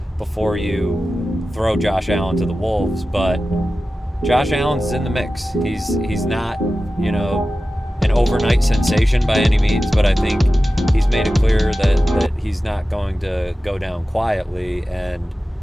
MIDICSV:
0, 0, Header, 1, 6, 480
1, 0, Start_track
1, 0, Key_signature, -4, "minor"
1, 0, Tempo, 476190
1, 408, Time_signature, 4, 2, 24, 8
1, 12359, End_track
2, 0, Start_track
2, 0, Title_t, "String section"
2, 0, Program_c, 0, 48
2, 411, Note_on_c, 0, 79, 72
2, 8074, Note_off_c, 0, 79, 0
2, 8086, Note_on_c, 0, 79, 76
2, 12359, Note_off_c, 0, 79, 0
2, 12359, End_track
3, 0, Start_track
3, 0, Title_t, "Clean electric guitar"
3, 0, Program_c, 1, 27
3, 8083, Note_on_c, 1, 58, 99
3, 8089, Note_on_c, 1, 65, 100
3, 8090, Note_on_c, 1, 60, 89
3, 8095, Note_on_c, 1, 68, 106
3, 8222, Note_off_c, 1, 58, 0
3, 8223, Note_off_c, 1, 60, 0
3, 8225, Note_off_c, 1, 65, 0
3, 8226, Note_off_c, 1, 68, 0
3, 8324, Note_on_c, 1, 58, 79
3, 8328, Note_on_c, 1, 65, 63
3, 8330, Note_on_c, 1, 60, 62
3, 8334, Note_on_c, 1, 68, 85
3, 8702, Note_off_c, 1, 58, 0
3, 8703, Note_off_c, 1, 60, 0
3, 8705, Note_off_c, 1, 65, 0
3, 8706, Note_off_c, 1, 68, 0
3, 9418, Note_on_c, 1, 58, 84
3, 9423, Note_on_c, 1, 65, 78
3, 9426, Note_on_c, 1, 60, 60
3, 9432, Note_on_c, 1, 68, 81
3, 9714, Note_off_c, 1, 58, 0
3, 9716, Note_off_c, 1, 60, 0
3, 9717, Note_off_c, 1, 65, 0
3, 9719, Note_off_c, 1, 68, 0
3, 10004, Note_on_c, 1, 56, 106
3, 10009, Note_on_c, 1, 63, 89
3, 10009, Note_on_c, 1, 65, 100
3, 10014, Note_on_c, 1, 67, 122
3, 10142, Note_off_c, 1, 56, 0
3, 10143, Note_off_c, 1, 63, 0
3, 10144, Note_off_c, 1, 65, 0
3, 10147, Note_off_c, 1, 67, 0
3, 10244, Note_on_c, 1, 56, 80
3, 10248, Note_on_c, 1, 65, 76
3, 10249, Note_on_c, 1, 63, 62
3, 10257, Note_on_c, 1, 67, 77
3, 10622, Note_off_c, 1, 56, 0
3, 10623, Note_off_c, 1, 63, 0
3, 10624, Note_off_c, 1, 65, 0
3, 10626, Note_off_c, 1, 67, 0
3, 11341, Note_on_c, 1, 56, 82
3, 11346, Note_on_c, 1, 65, 75
3, 11347, Note_on_c, 1, 63, 64
3, 11354, Note_on_c, 1, 67, 76
3, 11635, Note_off_c, 1, 56, 0
3, 11637, Note_off_c, 1, 63, 0
3, 11638, Note_off_c, 1, 65, 0
3, 11640, Note_off_c, 1, 67, 0
3, 11924, Note_on_c, 1, 58, 114
3, 11929, Note_on_c, 1, 60, 92
3, 11930, Note_on_c, 1, 65, 104
3, 11936, Note_on_c, 1, 68, 108
3, 12062, Note_off_c, 1, 58, 0
3, 12063, Note_off_c, 1, 60, 0
3, 12065, Note_off_c, 1, 65, 0
3, 12066, Note_off_c, 1, 68, 0
3, 12165, Note_on_c, 1, 58, 79
3, 12169, Note_on_c, 1, 65, 73
3, 12172, Note_on_c, 1, 60, 59
3, 12178, Note_on_c, 1, 68, 84
3, 12359, Note_off_c, 1, 58, 0
3, 12359, Note_off_c, 1, 60, 0
3, 12359, Note_off_c, 1, 65, 0
3, 12359, Note_off_c, 1, 68, 0
3, 12359, End_track
4, 0, Start_track
4, 0, Title_t, "Analog polysynth"
4, 0, Program_c, 2, 90
4, 405, Note_on_c, 2, 53, 74
4, 409, Note_on_c, 2, 58, 68
4, 410, Note_on_c, 2, 60, 65
4, 411, Note_on_c, 2, 63, 68
4, 413, Note_on_c, 2, 68, 81
4, 862, Note_off_c, 2, 53, 0
4, 864, Note_off_c, 2, 58, 0
4, 864, Note_off_c, 2, 60, 0
4, 865, Note_off_c, 2, 63, 0
4, 866, Note_off_c, 2, 68, 0
4, 886, Note_on_c, 2, 53, 85
4, 888, Note_on_c, 2, 58, 75
4, 889, Note_on_c, 2, 60, 77
4, 891, Note_on_c, 2, 63, 75
4, 894, Note_on_c, 2, 68, 92
4, 1230, Note_off_c, 2, 53, 0
4, 1231, Note_off_c, 2, 58, 0
4, 1232, Note_off_c, 2, 60, 0
4, 1233, Note_off_c, 2, 63, 0
4, 1234, Note_off_c, 2, 68, 0
4, 1262, Note_on_c, 2, 53, 73
4, 1263, Note_on_c, 2, 58, 67
4, 1265, Note_on_c, 2, 60, 67
4, 1268, Note_on_c, 2, 63, 65
4, 1270, Note_on_c, 2, 72, 81
4, 1372, Note_off_c, 2, 53, 0
4, 1372, Note_off_c, 2, 58, 0
4, 1373, Note_off_c, 2, 60, 0
4, 1375, Note_off_c, 2, 63, 0
4, 1376, Note_off_c, 2, 72, 0
4, 1742, Note_on_c, 2, 53, 88
4, 1743, Note_on_c, 2, 58, 85
4, 1745, Note_on_c, 2, 60, 83
4, 1749, Note_on_c, 2, 63, 80
4, 1749, Note_on_c, 2, 68, 102
4, 1811, Note_off_c, 2, 53, 0
4, 1811, Note_off_c, 2, 58, 0
4, 1812, Note_off_c, 2, 60, 0
4, 1814, Note_off_c, 2, 63, 0
4, 1814, Note_off_c, 2, 68, 0
4, 2087, Note_on_c, 2, 53, 74
4, 2089, Note_on_c, 2, 58, 70
4, 2090, Note_on_c, 2, 60, 68
4, 2093, Note_on_c, 2, 63, 69
4, 2096, Note_on_c, 2, 68, 86
4, 2175, Note_off_c, 2, 53, 0
4, 2176, Note_off_c, 2, 58, 0
4, 2177, Note_off_c, 2, 60, 0
4, 2178, Note_off_c, 2, 63, 0
4, 2179, Note_off_c, 2, 68, 0
4, 2326, Note_on_c, 2, 53, 81
4, 2328, Note_on_c, 2, 56, 73
4, 2330, Note_on_c, 2, 60, 77
4, 2333, Note_on_c, 2, 63, 74
4, 2335, Note_on_c, 2, 67, 89
4, 2466, Note_off_c, 2, 53, 0
4, 2467, Note_off_c, 2, 56, 0
4, 2468, Note_off_c, 2, 60, 0
4, 2469, Note_off_c, 2, 63, 0
4, 2471, Note_off_c, 2, 67, 0
4, 2806, Note_on_c, 2, 53, 98
4, 2806, Note_on_c, 2, 56, 91
4, 2810, Note_on_c, 2, 60, 88
4, 2811, Note_on_c, 2, 63, 88
4, 2814, Note_on_c, 2, 67, 109
4, 2895, Note_off_c, 2, 53, 0
4, 2895, Note_off_c, 2, 56, 0
4, 2896, Note_off_c, 2, 60, 0
4, 2897, Note_off_c, 2, 63, 0
4, 2899, Note_off_c, 2, 67, 0
4, 3182, Note_on_c, 2, 53, 70
4, 3184, Note_on_c, 2, 56, 65
4, 3186, Note_on_c, 2, 60, 65
4, 3188, Note_on_c, 2, 63, 66
4, 3189, Note_on_c, 2, 65, 78
4, 3263, Note_off_c, 2, 53, 0
4, 3264, Note_off_c, 2, 56, 0
4, 3265, Note_off_c, 2, 60, 0
4, 3266, Note_off_c, 2, 63, 0
4, 3266, Note_off_c, 2, 65, 0
4, 3285, Note_on_c, 2, 53, 76
4, 3287, Note_on_c, 2, 56, 69
4, 3290, Note_on_c, 2, 60, 66
4, 3292, Note_on_c, 2, 63, 68
4, 3294, Note_on_c, 2, 68, 80
4, 3426, Note_off_c, 2, 53, 0
4, 3426, Note_off_c, 2, 56, 0
4, 3428, Note_off_c, 2, 60, 0
4, 3429, Note_off_c, 2, 63, 0
4, 3430, Note_off_c, 2, 68, 0
4, 3524, Note_on_c, 2, 53, 96
4, 3525, Note_on_c, 2, 56, 89
4, 3530, Note_on_c, 2, 60, 88
4, 3532, Note_on_c, 2, 63, 87
4, 3534, Note_on_c, 2, 68, 103
4, 3614, Note_off_c, 2, 53, 0
4, 3614, Note_off_c, 2, 56, 0
4, 3617, Note_off_c, 2, 60, 0
4, 3618, Note_off_c, 2, 63, 0
4, 3619, Note_off_c, 2, 68, 0
4, 4247, Note_on_c, 2, 53, 74
4, 4249, Note_on_c, 2, 58, 68
4, 4251, Note_on_c, 2, 60, 69
4, 4253, Note_on_c, 2, 63, 71
4, 4254, Note_on_c, 2, 68, 83
4, 4703, Note_off_c, 2, 53, 0
4, 4704, Note_off_c, 2, 58, 0
4, 4705, Note_off_c, 2, 60, 0
4, 4706, Note_off_c, 2, 63, 0
4, 4706, Note_off_c, 2, 68, 0
4, 4727, Note_on_c, 2, 53, 85
4, 4728, Note_on_c, 2, 58, 77
4, 4732, Note_on_c, 2, 60, 77
4, 4733, Note_on_c, 2, 63, 75
4, 4734, Note_on_c, 2, 68, 93
4, 5071, Note_off_c, 2, 53, 0
4, 5071, Note_off_c, 2, 58, 0
4, 5073, Note_off_c, 2, 60, 0
4, 5074, Note_off_c, 2, 63, 0
4, 5074, Note_off_c, 2, 68, 0
4, 5103, Note_on_c, 2, 53, 73
4, 5105, Note_on_c, 2, 58, 68
4, 5106, Note_on_c, 2, 60, 65
4, 5109, Note_on_c, 2, 63, 70
4, 5111, Note_on_c, 2, 72, 82
4, 5212, Note_off_c, 2, 53, 0
4, 5214, Note_off_c, 2, 58, 0
4, 5214, Note_off_c, 2, 60, 0
4, 5215, Note_off_c, 2, 63, 0
4, 5217, Note_off_c, 2, 72, 0
4, 5581, Note_on_c, 2, 53, 88
4, 5582, Note_on_c, 2, 58, 81
4, 5584, Note_on_c, 2, 60, 79
4, 5587, Note_on_c, 2, 63, 81
4, 5589, Note_on_c, 2, 68, 102
4, 5650, Note_off_c, 2, 53, 0
4, 5650, Note_off_c, 2, 58, 0
4, 5652, Note_off_c, 2, 60, 0
4, 5653, Note_off_c, 2, 63, 0
4, 5654, Note_off_c, 2, 68, 0
4, 5924, Note_on_c, 2, 53, 76
4, 5926, Note_on_c, 2, 58, 70
4, 5928, Note_on_c, 2, 60, 70
4, 5931, Note_on_c, 2, 63, 68
4, 5931, Note_on_c, 2, 68, 80
4, 6014, Note_off_c, 2, 53, 0
4, 6015, Note_off_c, 2, 58, 0
4, 6016, Note_off_c, 2, 60, 0
4, 6017, Note_off_c, 2, 63, 0
4, 6017, Note_off_c, 2, 68, 0
4, 6163, Note_on_c, 2, 53, 77
4, 6165, Note_on_c, 2, 56, 72
4, 6166, Note_on_c, 2, 60, 74
4, 6170, Note_on_c, 2, 63, 72
4, 6170, Note_on_c, 2, 67, 90
4, 6304, Note_off_c, 2, 53, 0
4, 6306, Note_off_c, 2, 56, 0
4, 6306, Note_off_c, 2, 60, 0
4, 6308, Note_off_c, 2, 63, 0
4, 6308, Note_off_c, 2, 67, 0
4, 6646, Note_on_c, 2, 53, 97
4, 6648, Note_on_c, 2, 56, 92
4, 6650, Note_on_c, 2, 60, 90
4, 6653, Note_on_c, 2, 63, 87
4, 6654, Note_on_c, 2, 67, 106
4, 6735, Note_off_c, 2, 53, 0
4, 6736, Note_off_c, 2, 56, 0
4, 6736, Note_off_c, 2, 60, 0
4, 6738, Note_off_c, 2, 63, 0
4, 6739, Note_off_c, 2, 67, 0
4, 7022, Note_on_c, 2, 53, 73
4, 7024, Note_on_c, 2, 56, 64
4, 7025, Note_on_c, 2, 60, 65
4, 7029, Note_on_c, 2, 63, 68
4, 7031, Note_on_c, 2, 65, 83
4, 7102, Note_off_c, 2, 53, 0
4, 7103, Note_off_c, 2, 56, 0
4, 7104, Note_off_c, 2, 60, 0
4, 7106, Note_off_c, 2, 63, 0
4, 7107, Note_off_c, 2, 65, 0
4, 7127, Note_on_c, 2, 53, 75
4, 7127, Note_on_c, 2, 56, 66
4, 7130, Note_on_c, 2, 60, 69
4, 7133, Note_on_c, 2, 63, 70
4, 7134, Note_on_c, 2, 68, 82
4, 7266, Note_off_c, 2, 53, 0
4, 7267, Note_off_c, 2, 56, 0
4, 7268, Note_off_c, 2, 60, 0
4, 7269, Note_off_c, 2, 63, 0
4, 7270, Note_off_c, 2, 68, 0
4, 7365, Note_on_c, 2, 53, 93
4, 7368, Note_on_c, 2, 56, 86
4, 7369, Note_on_c, 2, 60, 86
4, 7370, Note_on_c, 2, 63, 88
4, 7373, Note_on_c, 2, 68, 102
4, 7454, Note_off_c, 2, 53, 0
4, 7456, Note_off_c, 2, 56, 0
4, 7456, Note_off_c, 2, 60, 0
4, 7457, Note_off_c, 2, 63, 0
4, 7458, Note_off_c, 2, 68, 0
4, 8085, Note_on_c, 2, 53, 74
4, 8087, Note_on_c, 2, 58, 68
4, 8090, Note_on_c, 2, 60, 68
4, 8092, Note_on_c, 2, 63, 67
4, 8093, Note_on_c, 2, 68, 83
4, 8542, Note_off_c, 2, 53, 0
4, 8543, Note_off_c, 2, 58, 0
4, 8544, Note_off_c, 2, 60, 0
4, 8545, Note_off_c, 2, 63, 0
4, 8546, Note_off_c, 2, 68, 0
4, 8568, Note_on_c, 2, 53, 84
4, 8569, Note_on_c, 2, 58, 77
4, 8571, Note_on_c, 2, 60, 77
4, 8574, Note_on_c, 2, 63, 77
4, 8575, Note_on_c, 2, 68, 91
4, 8911, Note_off_c, 2, 53, 0
4, 8912, Note_off_c, 2, 58, 0
4, 8913, Note_off_c, 2, 60, 0
4, 8914, Note_off_c, 2, 63, 0
4, 8915, Note_off_c, 2, 68, 0
4, 8940, Note_on_c, 2, 53, 73
4, 8942, Note_on_c, 2, 58, 68
4, 8943, Note_on_c, 2, 60, 65
4, 8945, Note_on_c, 2, 63, 66
4, 8947, Note_on_c, 2, 72, 81
4, 9051, Note_off_c, 2, 53, 0
4, 9052, Note_off_c, 2, 58, 0
4, 9053, Note_off_c, 2, 60, 0
4, 9053, Note_off_c, 2, 63, 0
4, 9054, Note_off_c, 2, 72, 0
4, 9423, Note_on_c, 2, 53, 89
4, 9426, Note_on_c, 2, 58, 85
4, 9427, Note_on_c, 2, 60, 84
4, 9430, Note_on_c, 2, 63, 85
4, 9431, Note_on_c, 2, 68, 100
4, 9491, Note_off_c, 2, 53, 0
4, 9492, Note_off_c, 2, 58, 0
4, 9493, Note_off_c, 2, 60, 0
4, 9494, Note_off_c, 2, 63, 0
4, 9495, Note_off_c, 2, 68, 0
4, 9766, Note_on_c, 2, 53, 77
4, 9768, Note_on_c, 2, 58, 71
4, 9771, Note_on_c, 2, 60, 73
4, 9773, Note_on_c, 2, 63, 72
4, 9774, Note_on_c, 2, 68, 85
4, 9855, Note_off_c, 2, 53, 0
4, 9856, Note_off_c, 2, 58, 0
4, 9857, Note_off_c, 2, 60, 0
4, 9858, Note_off_c, 2, 63, 0
4, 9859, Note_off_c, 2, 68, 0
4, 10004, Note_on_c, 2, 53, 80
4, 10005, Note_on_c, 2, 56, 73
4, 10008, Note_on_c, 2, 60, 74
4, 10009, Note_on_c, 2, 63, 76
4, 10012, Note_on_c, 2, 67, 88
4, 10145, Note_off_c, 2, 53, 0
4, 10146, Note_off_c, 2, 56, 0
4, 10147, Note_off_c, 2, 60, 0
4, 10148, Note_off_c, 2, 63, 0
4, 10149, Note_off_c, 2, 67, 0
4, 10485, Note_on_c, 2, 53, 99
4, 10486, Note_on_c, 2, 56, 91
4, 10488, Note_on_c, 2, 60, 91
4, 10490, Note_on_c, 2, 63, 90
4, 10492, Note_on_c, 2, 67, 106
4, 10574, Note_off_c, 2, 53, 0
4, 10575, Note_off_c, 2, 56, 0
4, 10576, Note_off_c, 2, 60, 0
4, 10577, Note_off_c, 2, 63, 0
4, 10578, Note_off_c, 2, 67, 0
4, 10861, Note_on_c, 2, 53, 73
4, 10862, Note_on_c, 2, 56, 67
4, 10865, Note_on_c, 2, 60, 67
4, 10867, Note_on_c, 2, 63, 67
4, 10869, Note_on_c, 2, 65, 77
4, 10942, Note_off_c, 2, 53, 0
4, 10943, Note_off_c, 2, 56, 0
4, 10944, Note_off_c, 2, 60, 0
4, 10945, Note_off_c, 2, 63, 0
4, 10946, Note_off_c, 2, 65, 0
4, 10965, Note_on_c, 2, 53, 72
4, 10967, Note_on_c, 2, 56, 72
4, 10969, Note_on_c, 2, 60, 68
4, 10970, Note_on_c, 2, 63, 69
4, 10974, Note_on_c, 2, 68, 84
4, 11105, Note_off_c, 2, 53, 0
4, 11107, Note_off_c, 2, 56, 0
4, 11107, Note_off_c, 2, 60, 0
4, 11108, Note_off_c, 2, 63, 0
4, 11110, Note_off_c, 2, 68, 0
4, 11206, Note_on_c, 2, 53, 94
4, 11209, Note_on_c, 2, 56, 84
4, 11210, Note_on_c, 2, 60, 87
4, 11213, Note_on_c, 2, 63, 88
4, 11215, Note_on_c, 2, 68, 105
4, 11295, Note_off_c, 2, 53, 0
4, 11296, Note_off_c, 2, 56, 0
4, 11297, Note_off_c, 2, 60, 0
4, 11298, Note_off_c, 2, 63, 0
4, 11299, Note_off_c, 2, 68, 0
4, 11926, Note_on_c, 2, 53, 75
4, 11929, Note_on_c, 2, 58, 68
4, 11929, Note_on_c, 2, 60, 70
4, 11933, Note_on_c, 2, 63, 70
4, 11934, Note_on_c, 2, 68, 83
4, 12359, Note_off_c, 2, 53, 0
4, 12359, Note_off_c, 2, 58, 0
4, 12359, Note_off_c, 2, 60, 0
4, 12359, Note_off_c, 2, 63, 0
4, 12359, Note_off_c, 2, 68, 0
4, 12359, End_track
5, 0, Start_track
5, 0, Title_t, "Muted clean electric guitar strokes"
5, 9044, Note_on_c, 9, 29, 85
5, 9145, Note_off_c, 9, 29, 0
5, 9180, Note_on_c, 9, 29, 31
5, 9281, Note_off_c, 9, 29, 0
5, 10963, Note_on_c, 9, 29, 86
5, 11064, Note_off_c, 9, 29, 0
5, 11101, Note_on_c, 9, 29, 32
5, 11202, Note_off_c, 9, 29, 0
5, 12359, End_track
6, 0, Start_track
6, 0, Title_t, "Drums"
6, 8088, Note_on_c, 9, 36, 111
6, 8089, Note_on_c, 9, 42, 84
6, 8189, Note_off_c, 9, 36, 0
6, 8190, Note_off_c, 9, 42, 0
6, 8218, Note_on_c, 9, 54, 25
6, 8221, Note_on_c, 9, 63, 80
6, 8224, Note_on_c, 9, 42, 34
6, 8318, Note_off_c, 9, 54, 0
6, 8321, Note_off_c, 9, 63, 0
6, 8325, Note_off_c, 9, 42, 0
6, 8328, Note_on_c, 9, 42, 62
6, 8331, Note_on_c, 9, 54, 76
6, 8429, Note_off_c, 9, 42, 0
6, 8431, Note_off_c, 9, 54, 0
6, 8463, Note_on_c, 9, 42, 36
6, 8463, Note_on_c, 9, 54, 33
6, 8564, Note_off_c, 9, 42, 0
6, 8564, Note_off_c, 9, 54, 0
6, 8568, Note_on_c, 9, 36, 115
6, 8568, Note_on_c, 9, 42, 81
6, 8570, Note_on_c, 9, 63, 64
6, 8579, Note_on_c, 9, 54, 48
6, 8669, Note_off_c, 9, 36, 0
6, 8669, Note_off_c, 9, 42, 0
6, 8671, Note_off_c, 9, 63, 0
6, 8679, Note_off_c, 9, 54, 0
6, 8703, Note_on_c, 9, 42, 35
6, 8703, Note_on_c, 9, 64, 79
6, 8711, Note_on_c, 9, 54, 23
6, 8804, Note_off_c, 9, 42, 0
6, 8804, Note_off_c, 9, 64, 0
6, 8808, Note_on_c, 9, 42, 58
6, 8812, Note_off_c, 9, 54, 0
6, 8813, Note_on_c, 9, 54, 82
6, 8909, Note_off_c, 9, 42, 0
6, 8913, Note_off_c, 9, 54, 0
6, 8940, Note_on_c, 9, 54, 32
6, 8943, Note_on_c, 9, 42, 35
6, 8948, Note_on_c, 9, 63, 89
6, 9041, Note_off_c, 9, 54, 0
6, 9044, Note_off_c, 9, 42, 0
6, 9046, Note_on_c, 9, 54, 52
6, 9047, Note_on_c, 9, 42, 84
6, 9048, Note_on_c, 9, 36, 111
6, 9049, Note_off_c, 9, 63, 0
6, 9147, Note_off_c, 9, 54, 0
6, 9148, Note_off_c, 9, 42, 0
6, 9149, Note_off_c, 9, 36, 0
6, 9183, Note_on_c, 9, 42, 35
6, 9192, Note_on_c, 9, 54, 24
6, 9284, Note_off_c, 9, 42, 0
6, 9286, Note_on_c, 9, 64, 65
6, 9287, Note_on_c, 9, 42, 33
6, 9290, Note_off_c, 9, 54, 0
6, 9290, Note_on_c, 9, 54, 76
6, 9387, Note_off_c, 9, 64, 0
6, 9388, Note_off_c, 9, 42, 0
6, 9391, Note_off_c, 9, 54, 0
6, 9418, Note_on_c, 9, 54, 37
6, 9424, Note_on_c, 9, 42, 35
6, 9428, Note_on_c, 9, 63, 56
6, 9519, Note_off_c, 9, 54, 0
6, 9524, Note_off_c, 9, 42, 0
6, 9527, Note_on_c, 9, 42, 85
6, 9529, Note_off_c, 9, 63, 0
6, 9529, Note_on_c, 9, 36, 108
6, 9628, Note_off_c, 9, 42, 0
6, 9629, Note_off_c, 9, 36, 0
6, 9663, Note_on_c, 9, 42, 37
6, 9764, Note_off_c, 9, 42, 0
6, 9766, Note_on_c, 9, 42, 58
6, 9766, Note_on_c, 9, 63, 97
6, 9773, Note_on_c, 9, 54, 78
6, 9867, Note_off_c, 9, 42, 0
6, 9867, Note_off_c, 9, 63, 0
6, 9873, Note_off_c, 9, 54, 0
6, 9898, Note_on_c, 9, 54, 35
6, 9903, Note_on_c, 9, 42, 36
6, 9999, Note_off_c, 9, 54, 0
6, 10004, Note_off_c, 9, 42, 0
6, 10006, Note_on_c, 9, 42, 86
6, 10009, Note_on_c, 9, 36, 106
6, 10106, Note_off_c, 9, 42, 0
6, 10110, Note_off_c, 9, 36, 0
6, 10136, Note_on_c, 9, 54, 22
6, 10142, Note_on_c, 9, 42, 37
6, 10144, Note_on_c, 9, 63, 82
6, 10237, Note_off_c, 9, 54, 0
6, 10240, Note_on_c, 9, 54, 86
6, 10243, Note_off_c, 9, 42, 0
6, 10244, Note_off_c, 9, 63, 0
6, 10247, Note_on_c, 9, 42, 63
6, 10341, Note_off_c, 9, 54, 0
6, 10348, Note_off_c, 9, 42, 0
6, 10382, Note_on_c, 9, 42, 36
6, 10483, Note_off_c, 9, 42, 0
6, 10487, Note_on_c, 9, 42, 89
6, 10487, Note_on_c, 9, 54, 47
6, 10489, Note_on_c, 9, 36, 114
6, 10490, Note_on_c, 9, 63, 60
6, 10588, Note_off_c, 9, 42, 0
6, 10588, Note_off_c, 9, 54, 0
6, 10590, Note_off_c, 9, 36, 0
6, 10590, Note_off_c, 9, 63, 0
6, 10623, Note_on_c, 9, 42, 36
6, 10624, Note_on_c, 9, 64, 82
6, 10628, Note_on_c, 9, 54, 23
6, 10723, Note_off_c, 9, 54, 0
6, 10723, Note_on_c, 9, 54, 86
6, 10724, Note_off_c, 9, 42, 0
6, 10725, Note_off_c, 9, 64, 0
6, 10726, Note_on_c, 9, 42, 62
6, 10824, Note_off_c, 9, 54, 0
6, 10827, Note_off_c, 9, 42, 0
6, 10859, Note_on_c, 9, 63, 91
6, 10863, Note_on_c, 9, 42, 37
6, 10868, Note_on_c, 9, 54, 34
6, 10960, Note_off_c, 9, 63, 0
6, 10964, Note_off_c, 9, 42, 0
6, 10968, Note_on_c, 9, 42, 89
6, 10969, Note_off_c, 9, 54, 0
6, 10970, Note_on_c, 9, 36, 108
6, 11069, Note_off_c, 9, 42, 0
6, 11070, Note_off_c, 9, 36, 0
6, 11103, Note_on_c, 9, 42, 37
6, 11106, Note_on_c, 9, 54, 23
6, 11203, Note_off_c, 9, 42, 0
6, 11204, Note_off_c, 9, 54, 0
6, 11204, Note_on_c, 9, 54, 94
6, 11206, Note_on_c, 9, 42, 34
6, 11304, Note_off_c, 9, 54, 0
6, 11307, Note_off_c, 9, 42, 0
6, 11338, Note_on_c, 9, 63, 54
6, 11340, Note_on_c, 9, 54, 37
6, 11343, Note_on_c, 9, 42, 36
6, 11439, Note_off_c, 9, 63, 0
6, 11441, Note_off_c, 9, 54, 0
6, 11443, Note_off_c, 9, 42, 0
6, 11446, Note_on_c, 9, 42, 89
6, 11450, Note_on_c, 9, 36, 110
6, 11547, Note_off_c, 9, 42, 0
6, 11551, Note_off_c, 9, 36, 0
6, 11584, Note_on_c, 9, 42, 40
6, 11685, Note_off_c, 9, 42, 0
6, 11688, Note_on_c, 9, 42, 61
6, 11691, Note_on_c, 9, 54, 83
6, 11692, Note_on_c, 9, 63, 82
6, 11788, Note_off_c, 9, 42, 0
6, 11791, Note_off_c, 9, 54, 0
6, 11792, Note_off_c, 9, 63, 0
6, 11823, Note_on_c, 9, 54, 36
6, 11824, Note_on_c, 9, 42, 37
6, 11924, Note_off_c, 9, 54, 0
6, 11925, Note_off_c, 9, 42, 0
6, 11929, Note_on_c, 9, 42, 92
6, 11930, Note_on_c, 9, 36, 110
6, 12030, Note_off_c, 9, 42, 0
6, 12031, Note_off_c, 9, 36, 0
6, 12062, Note_on_c, 9, 54, 23
6, 12063, Note_on_c, 9, 63, 91
6, 12066, Note_on_c, 9, 42, 37
6, 12163, Note_off_c, 9, 54, 0
6, 12164, Note_off_c, 9, 63, 0
6, 12166, Note_off_c, 9, 42, 0
6, 12169, Note_on_c, 9, 42, 67
6, 12174, Note_on_c, 9, 54, 83
6, 12270, Note_off_c, 9, 42, 0
6, 12275, Note_off_c, 9, 54, 0
6, 12303, Note_on_c, 9, 54, 34
6, 12305, Note_on_c, 9, 42, 39
6, 12359, Note_off_c, 9, 42, 0
6, 12359, Note_off_c, 9, 54, 0
6, 12359, End_track
0, 0, End_of_file